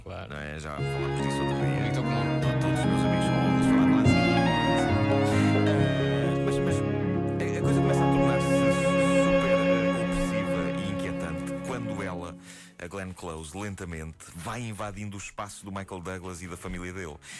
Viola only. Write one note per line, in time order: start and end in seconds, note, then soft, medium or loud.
0.78 1.21 G#4 soft
1.19 2.02 C#4 soft
2.02 2.24 F4 soft
2.22 2.42 D#4 soft
2.42 2.85 D#4 soft
2.84 4.05 C4 medium
4.06 4.88 C#4 medium
4.90 5.31 C#4 medium
5.32 5.76 C4 soft
5.77 7.37 C#4 soft
7.63 12.05 C#4 medium